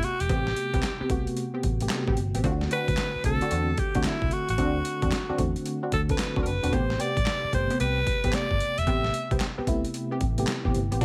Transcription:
Already playing: C3 A3 B3 F#4 G4
0.03 F#4, closed hi-hat
0.20 E1 G4, closed hi-hat
0.29 A1 C3 A3 B3 C4 G4, kick, closed hi-hat
0.47 snare
0.56 closed hi-hat
0.74 C2 B3 C4 G4, kick, closed hi-hat
0.83 snare, clap, closed hi-hat
1.00 B3 C4 G4, muted fingered electric bass stroke
1.10 C2 C3 A3 B3 F#4, kick, closed hi-hat
1.27 closed hi-hat
1.37 closed hi-hat
1.54 B3 C4 G4
1.63 A1, kick, closed hi-hat
1.80 C3 A3 B3 G4, closed hi-hat
1.89 snare, clap, closed hi-hat
2.07 A1 B3 C4 G4, kick
2.17 G1, closed hi-hat
2.34 A1 B3 C4 G4, closed hi-hat
2.44 D2 D3 A3 C4 D4 F4 F#4, kick, closed hi-hat
2.52 F#4
2.61 snare
2.71 C4 D4 F#4 B4, closed hi-hat
2.88 D2, kick, closed hi-hat
2.97 snare, clap, closed hi-hat
3.15 muted fingered electric bass stroke
3.24 C2 D3 A3 C4 A4, kick, closed hi-hat
3.41 C4 D4 F#4, closed hi-hat
3.51 E2 C4 D4 F#4, closed hi-hat
3.77 G4, kick, closed hi-hat
3.95 D2 D3 A3 C4 D4 F#4, kick, closed hi-hat
4.04 E4, muted fingered electric bass stroke, snare, clap, closed hi-hat
4.22 C2, kick
4.31 F#4, closed hi-hat
4.49 A1 F#4, closed hi-hat
4.58 D2 D3 A3 C4 D4 F#4, kick, closed hi-hat
4.85 closed hi-hat
5.02 E2 C4 D4 F#4, kick, closed hi-hat
5.12 snare, clap, closed hi-hat
5.29 C4 D4 F#4, muted fingered electric bass stroke
5.38 E2 D3 A3 C4 F#4, kick, closed hi-hat
5.56 closed hi-hat
5.66 closed hi-hat
5.83 C4 D4 F#4
5.92 D2 A4, kick, closed hi-hat
6.09 D3 A3 C4 A4 B4, kick, closed hi-hat
6.18 snare, clap, closed hi-hat
6.36 D2 C4 D4 F#4, kick
6.42 A#4, closed hi-hat
6.46 F#1 B4
6.63 E1 C4 D4 F#4, closed hi-hat
6.72 A1 B2 A3 B3 C4 G4 C5, kick, closed hi-hat
6.79 C3
6.90 snare
6.99 B3 C4 G4 D5, closed hi-hat
7.17 A1, kick, closed hi-hat
7.26 snare, clap, closed hi-hat
7.44 muted fingered electric bass stroke
7.53 G1 C3 A3 B3 G4 C5, kick, closed hi-hat
7.70 B3 C4 G4, closed hi-hat
7.80 C2 B3 C4 G4 B4, closed hi-hat
8.07 kick, closed hi-hat
8.24 A1 C3 A3 B3 C4 G4, kick, closed hi-hat
8.33 D5, muted fingered electric bass stroke, snare, clap, closed hi-hat
8.51 G1, kick
8.60 closed hi-hat
8.78 E1 E5, closed hi-hat
8.87 A1 C3 A3 B3 C4 G4, kick, closed hi-hat
9.04 snare
9.14 closed hi-hat
9.31 C2 B3 C4 G4, kick, closed hi-hat
9.40 snare, clap, closed hi-hat
9.58 B3 C4 G4, muted fingered electric bass stroke
9.67 C2 C3 A3 B3 E4, kick, closed hi-hat
9.85 closed hi-hat
9.94 closed hi-hat
10.11 B3 C4 G4
10.21 A1, kick, closed hi-hat
10.38 C3 A3 B3 G4, closed hi-hat
10.47 snare, clap, closed hi-hat
10.65 A1 B3 C4 G4, kick
10.74 G1, closed hi-hat
10.91 A1 B3 C4 G4, closed hi-hat
11.01 D2 D3 A3 C4 D4 F#4, kick, closed hi-hat

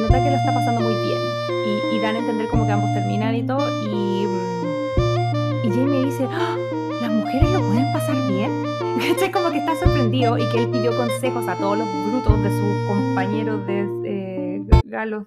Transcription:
0.09 A#2 F4 F5
0.44 D4
0.79 F4 D5
1.49 F4 C5
1.83 D#4
2.18 D4 A#4
2.53 A#2 D4 F5
3.23 C4
3.58 D4 D5
3.86 C5
3.93 F4 A#4
4.62 D4 C5
4.97 A#2 F4 D5
5.16 F5
5.32 D4 D5
5.52 C5
5.67 F4 A#4
5.87 D5
6.04 A#4
6.22 G4
6.37 F4 A4
6.56 C5
6.72 D#4 A#4
6.91 D5
7.06 D4 D#5
7.25 F5
7.41 A#2 D4 D5
7.61 A#4
7.78 F5
7.95 D#5
8.11 C4 D5
8.29 C5
8.46 D4 A#4
8.64 D5
8.81 F4 A4
8.99 A#4
9.17 C5
9.35 D5
9.51 D4 F5
9.69 C5
9.85 A#2 F4 D5
10.20 D4 F5
10.39 D5
10.55 F4 A#4
10.73 D#5
10.91 D5
11.08 C5
11.24 F4 A4
11.59 D#4
11.94 D4
12.28 A#2 D4 A#4
12.98 C4
13.33 D4
13.68 F4
14.37 D4
14.72 A#2 F4 A4, kick, crash

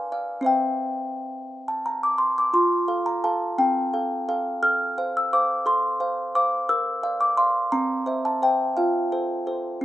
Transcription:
Already playing: G#5
0.12 D5 F5
0.41 C4 C5 E5
0.46 G5
1.68 A5
1.86 A#5
2.03 D6
2.18 C6
2.38 D6
2.53 F4 C6
2.88 A4 F5
3.06 A#5
3.24 A4 F5 A5
3.58 C4 G5
3.94 A4 F5
4.29 A4 F5
4.63 A4 F6
4.98 C5 F5
5.17 E6
5.33 C5 F5 D6
5.66 A4 C6
6.00 C5 F5
6.35 C5 F5 D6
6.69 A#4 E6
7.03 D5 F5
7.21 D6
7.37 D5 F5 C6
7.72 C4 A#5
8.06 C5 E5
8.25 A5
8.42 C5 E5 G5
8.77 F4 F5
9.12 A4 C5
9.47 A4 C5

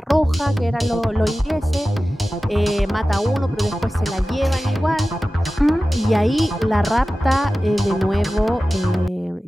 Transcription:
0.10 F2 F4, kick
0.22 D#2
0.30 G#2 C5, open hi-hat
0.46 G#2
0.57 F2, kick
0.69 F3 G#5
0.80 G#2, open hi-hat
0.92 F3
1.03 G#2, kick
1.15 F2
1.27 D#3, open hi-hat
1.39 F1
1.50 F2, kick
1.62 D#2
1.73 G#2, open hi-hat
1.85 G#2
1.96 F2, kick
2.08 F3
2.20 G#2, open hi-hat
2.32 F3
2.43 G#2, kick
2.55 F2
2.66 D#3, open hi-hat
2.78 F1
2.89 F2, kick
3.01 D#2
3.13 G#2, open hi-hat
3.25 G#2
3.36 F2, kick
3.48 F3
3.59 G#2, open hi-hat
3.71 F3
3.82 G#2, kick
3.94 F2
4.06 D#3, open hi-hat
4.18 F1
4.29 F2, kick
4.41 D#2
4.52 G#2, open hi-hat
4.64 G#2
4.75 F2, kick
4.87 F3
4.99 G#2, open hi-hat
5.11 F3
5.22 G#2, kick
5.34 F2
5.45 D#3, open hi-hat
5.57 F1
5.69 F2, kick
5.81 D#2
5.92 G#2, open hi-hat
6.04 G#2
6.15 F2, kick
6.27 F3
6.38 G#2, open hi-hat
6.50 F3
6.62 G#2, kick
6.74 F2
6.85 D#3, open hi-hat
6.97 F1
7.08 F2, kick
7.20 D#2
7.31 G#2, open hi-hat
7.44 G#2
7.55 F2, kick
7.67 F3
7.78 G#2, open hi-hat
7.90 F3
8.01 G#2, kick
8.13 F2 D#5
8.24 D#3, open hi-hat
8.36 F1
8.48 F2, kick
8.60 D#2
8.71 G#2, open hi-hat
8.83 G#2
8.94 F2, kick

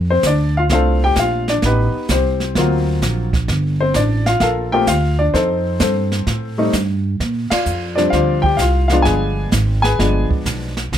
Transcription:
Already playing: F2
0.10 C4 C5
0.23 D2 D5, kick, snare, hi-hat pedal
0.29 D4
0.57 F4 F5
0.69 C2 A3 C4 D4 F4 F5, brush sweep, kick, snare
0.74 A4 C5
1.04 G4 G5
1.15 A#1 F5, kick, snare, hi-hat pedal
1.21 F4
1.48 D4 D5, snare
1.62 A1 B4, brush sweep, kick, snare
1.66 B3 D#4 G4
1.94 muted upright bass stroke
2.09 C2 C5, kick, snare, hi-hat pedal
2.13 C4 G4
2.40 snare
2.55 D2 F#3 A#3 C4 F4, brush sweep, kick, snare
3.02 A#1, kick, snare, hi-hat pedal
3.33 kick, snare
3.48 G1, brush sweep, kick, snare
3.80 C4 C5
3.94 A1 D5, kick, snare, hi-hat pedal
3.99 D4
4.26 F4 F5, snare
4.40 A#1 F4 A4 A#4 F5, brush sweep, kick, snare
4.72 A3 A#3 C4 F4 G4 G5
4.87 D2 F4 F5, kick, snare, hi-hat pedal
5.19 D4 D5
5.34 F2 C4 D#4 A4 C5, brush sweep, kick, snare
5.80 G2 C4 A4 C5, kick, snare, hi-hat pedal
6.12 snare
6.27 A2, brush sweep, kick, snare
6.58 G3 A3 C4 D#4
6.73 G2, kick, snare, hi-hat pedal
7.20 A#2, brush sweep, kick, snare
7.50 F4 D5 F5, muted upright bass stroke, snare, ride
7.66 F2, hi-hat pedal
7.95 F3 G3 C4 D4 D5, snare
8.10 D2 F4 C5 D5 F5, brush sweep, kick, snare
8.42 G4 G5, kick
8.57 C2 F5, kick, snare, hi-hat pedal
8.61 F4
8.88 F3 G#3 F5, snare
8.92 B3 D4 F4
9.02 G1 G#4 B4 F5 G#5, brush sweep, kick, snare
9.52 G#1, kick, snare, hi-hat pedal
9.82 G#4 B4 G#5, snare
9.99 G1 F3 G#3 B3 D4, brush sweep, kick, snare
10.31 kick
10.46 B1, kick, snare, hi-hat pedal
10.77 snare
10.92 C2, brush sweep, kick, snare

